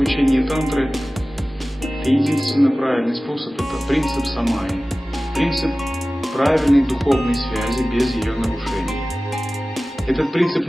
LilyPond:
<<
  \new Staff \with { instrumentName = "Synth bell" } { \time 4/4 \key bes \minor \tempo 4 = 136 r1 | r1 | des'''4 bes''4 r4. aes''8 | bes''4 des'''4 c'''8 bes''4. |
ees'''4 c'''4 r4. bes''8 | c'''4 aes''2 bes''8 c'''8 | }
  \new Staff \with { instrumentName = "String section" } { \time 4/4 \key bes \minor << { r1 | r1 | bes''1~ | bes''1~ |
bes''1~ | bes''1 | } \\ { r1 | r1 | <f' des''>1~ | <f' des''>1 |
<aes' c''>1~ | <aes' c''>1 | } >> }
  \new Staff \with { instrumentName = "Felt piano" } { \time 4/4 \key bes \minor <bes c' ees' aes'>8 r16 <bes c' ees' aes'>8 r16 <bes c' ees' aes'>4~ <bes c' ees' aes'>16 r4 r16 | <bes c' ees' bes'>8 r16 <bes c' ees' ges'>8 r16 <bes c' ees' aes'>8. r16 <bes c' ees' aes'>4 r8 | r1 | r1 |
r1 | r1 | }
  \new Staff \with { instrumentName = "Clean electric guitar" } { \time 4/4 \key bes \minor c'4 c'2. | c'4 c'2. | des'4 des'2. | des'4 des'2. |
c'4 c'2. | c'4 c'2. | }
  \new Staff \with { instrumentName = "808-style bass" } { \clef bass \time 4/4 \key bes \minor aes,,2~ aes,,8 aes,,8 aes,,4~ | aes,,8 aes,4. r2 | bes,,2~ bes,,8 bes,,8 bes,,4~ | bes,,4~ bes,,16 f,8. r8 bes,,8 bes,,8. bes,,16 |
aes,,2~ aes,,8 aes,,8 aes,,4~ | aes,,8 aes,4. r8 aes,,8 r4 | }
  \new DrumStaff \with { instrumentName = "Drums" } \drummode { \time 4/4 <hh bd>8 hh8 hh32 hh32 hh32 hh32 hh8 <hh sn>8 <hh bd>8 <hh bd>8 sn8 | hh8 hh8 hh32 hh32 hh32 hh32 hh8 r4 r4 | <cymc hh bd>8 hh8 hh32 hh32 hh32 hh32 hh8 <hh sn>8 <hh bd>8 <hh bd>8 sn8 | hh8 hh8 \tuplet 3/2 { hh16 hh16 hh16 hh16 r16 r16 } <hh sn>8 <hh bd>16 sn16 <hh bd>8 hh16 bd16 |
<hh bd>8 hh8 hh32 hh32 hh32 hh32 hh8 <hh sn>8 <hh bd>8 <hh bd>8 sn8 | hh8 hh8 hh32 hh32 hh32 hh32 hh8 <hh sn>8 <hh bd>8 r4 | }
>>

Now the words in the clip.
учении тантры– это единственно правильный способ, это принцип самаи, принцип правильной духовной связи без ее нарушений. Этот принцип